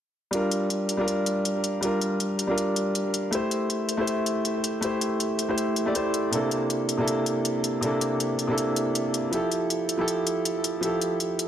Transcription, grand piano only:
0.31 0.96 G3 medium
0.31 0.97 D4 medium
0.31 0.97 F4 medium
0.31 0.98 A#4 medium
0.97 1.79 G3 medium
0.97 1.80 D4 medium
0.97 1.81 F4 medium
1.01 1.82 A#4 medium
1.81 2.46 G3 medium
1.81 2.46 D4 medium
1.81 2.47 F4 medium
1.81 2.48 A#4 medium
2.47 3.30 G3 medium
2.47 3.30 D4 medium
2.47 3.31 F4 medium
2.51 3.32 A#4 medium
3.31 3.96 A3 medium
3.31 3.96 E4 medium
3.31 3.97 G4 medium
3.35 3.98 C5 medium
3.97 4.79 A3 medium
3.97 4.80 E4 medium
3.97 4.81 G4 medium
3.97 4.82 C5 medium
4.81 5.46 A3 medium
4.81 5.47 E4 medium
4.81 5.47 G4 medium
4.81 5.48 C5 medium
5.48 5.84 A3 medium
5.48 5.85 E4 medium
5.48 5.85 G4 medium
5.48 5.85 C5 medium
5.86 5.93 A3 medium
5.86 5.93 E4 medium
5.86 5.93 G4 medium
5.86 5.94 D5 medium
5.94 6.30 A3 medium
5.94 6.31 E4 medium
5.94 6.31 G4 medium
5.94 6.31 C5 medium
6.31 6.96 C3 medium
6.31 6.96 A#3 medium
6.31 6.97 D4 medium
6.31 6.97 E4 medium
6.35 6.98 A4 medium
6.97 7.79 C3 medium
6.97 7.80 A#3 medium
6.97 7.81 D4 medium
6.97 7.81 E4 medium
7.01 7.82 A4 medium
7.81 8.46 C3 medium
7.81 8.46 A#3 medium
7.81 8.47 D4 medium
7.81 8.47 E4 medium
7.85 8.48 A4 medium
8.47 9.30 C3 medium
8.47 9.30 A#3 medium
8.47 9.31 D4 medium
8.47 9.31 E4 medium
8.47 9.32 A4 medium
9.31 9.96 F3 medium
9.31 9.97 E4 medium
9.31 9.97 G4 medium
9.31 9.98 A4 medium
9.97 10.79 F3 medium
9.97 10.80 E4 medium
9.97 10.81 G4 medium
9.97 10.82 A4 medium
10.81 11.46 F3 medium
10.81 11.46 E4 medium
10.81 11.47 G4 medium
10.81 11.48 A4 medium

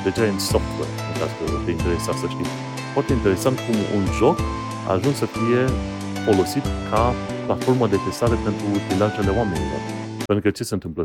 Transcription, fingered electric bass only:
0.17 0.44 G2 loud
0.50 1.31 A2 medium
1.48 1.75 A2 loud
1.80 2.07 A2 medium
2.11 2.93 C3 medium
3.09 3.90 A2 loud
4.06 4.33 A2 loud
4.39 5.20 A2 medium
5.36 5.63 A2 loud
5.68 6.50 G2 loud
6.65 6.92 G2 loud
6.98 7.25 G2 medium
7.29 8.11 B2 medium
8.27 9.08 A2 loud
9.24 9.51 A2 loud
9.56 10.26 A2 medium

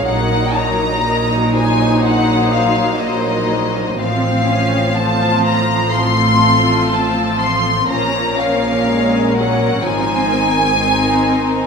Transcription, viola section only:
0.06 1.05 F#3 medium
0.06 1.04 D#4 medium
1.06 3.95 F#3 medium
1.06 2.98 D#4 medium
3.01 3.99 A#3 medium
3.99 6.87 F3 medium
3.99 4.47 C4 medium
4.47 4.96 C#4 medium
4.95 5.92 C4 medium
5.94 7.85 C4 medium
6.92 7.87 F3 medium
7.90 8.87 F3 medium
7.90 8.87 C#4 medium
8.89 9.37 G#3 medium
8.89 9.82 C#4 medium
9.37 9.84 F#3 medium
9.83 10.30 F3 medium
9.83 10.75 C4 medium
10.30 10.75 D#3 medium
10.76 11.67 D#3 medium
10.76 11.67 C4 medium

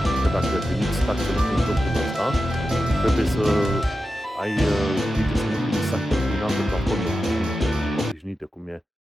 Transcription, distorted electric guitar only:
0.04 0.24 C3 medium
0.04 0.24 G3 loud
0.04 0.25 C4 loud
0.24 0.33 E2 medium
0.24 0.32 B2 loud
0.33 0.44 E2 medium
0.33 0.43 B2 medium
0.44 0.53 D3 loud
0.44 0.53 A3 loud
0.55 muted distorted electric guitar stroke medium
0.63 0.71 E2 medium
0.63 0.73 B2 medium
0.72 muted distorted electric guitar stroke medium
0.81 1.00 G2 loud
0.81 0.99 D3 medium
0.81 0.99 G3 loud
0.99 1.18 B2 medium
0.99 1.19 F#3 loud
0.99 1.19 B3 medium
1.18 1.37 G2 medium
1.18 1.36 D3 medium
1.18 1.37 G3 loud
1.36 1.56 A2 medium
1.36 1.56 E3 medium
1.36 1.57 A3 medium
1.56 1.75 E2 loud
1.56 1.75 B2 loud
1.56 1.76 E3 loud
1.77 1.85 C3 loud
1.77 1.86 G3 loud
1.85 1.95 E2 medium
1.85 1.95 B2 medium
1.95 2.04 D3 medium
1.95 2.05 A3 loud
2.03 muted distorted electric guitar stroke medium
2.30 2.58 E2 loud
2.30 2.59 B2 loud
2.30 2.60 E3 loud
2.60 2.68 E2 medium
2.60 2.69 B2 medium
2.69 2.78 E2 medium
2.69 2.78 B2 medium
2.79 2.89 E2 medium
2.79 2.89 B2 medium
2.89 3.08 G2 medium
2.89 3.06 D3 medium
2.89 3.07 G3 loud
3.07 3.25 C3 loud
3.07 3.27 G3 loud
3.07 3.27 C4 loud
3.25 3.34 E2 medium
3.25 3.34 B2 loud
3.35 3.46 E2 medium
3.35 3.43 B2 medium
3.44 3.54 D3 medium
3.44 3.55 A3 loud
3.53 muted distorted electric guitar stroke medium
3.61 3.72 E2 medium
3.61 3.73 B2 medium
3.73 muted distorted electric guitar stroke medium
4.57 4.74 D3 loud
4.57 4.75 A3 medium
4.57 4.76 D4 loud
4.75 4.93 D3 medium
4.75 4.92 A3 medium
4.75 4.93 D4 medium
4.93 5.13 D3 medium
4.93 5.14 A3 loud
4.93 5.14 D4 medium
5.14 5.33 D3 medium
5.14 5.33 A3 medium
5.14 5.34 D4 medium
5.34 5.53 D3 medium
5.34 5.53 A3 medium
5.34 5.54 D4 medium
5.54 5.70 D3 medium
5.54 5.70 A3 medium
5.54 5.71 D4 medium
5.71 5.91 D3 medium
5.71 5.92 A3 loud
5.71 5.92 D4 loud
5.92 6.09 D3 medium
5.92 6.10 A3 medium
5.92 6.10 D4 loud
6.10 6.28 C3 loud
6.10 6.29 G3 loud
6.10 6.29 C4 medium
6.30 6.47 C3 medium
6.30 6.47 G3 medium
6.30 6.48 C4 loud
6.48 6.66 C3 medium
6.48 6.67 G3 medium
6.48 6.68 C4 medium
6.68 6.85 C3 loud
6.68 6.86 G3 loud
6.68 6.86 C4 loud
6.87 7.04 A2 loud
6.87 7.06 E3 medium
6.87 7.06 A3 loud
7.06 7.23 A2 medium
7.06 7.24 E3 medium
7.06 7.24 A3 medium
7.24 7.43 A2 medium
7.24 7.42 E3 loud
7.24 7.44 A3 medium
7.44 7.61 A2 medium
7.44 7.61 E3 medium
7.44 7.62 A3 loud
7.62 7.80 D3 loud
7.62 7.81 A3 loud
7.62 7.82 D4 loud
7.81 7.98 D3 medium
7.81 7.99 A3 medium
7.81 8.00 D4 medium
8.00 8.12 D3 medium
8.00 8.12 A3 medium
8.00 8.12 D4 loud

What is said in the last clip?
că dacă trimiți taxele prin jocul ăsta, trebuie să ai uh, grijă să nu trimiți taxele prin alte platforme obișnuite, obișnuite cum e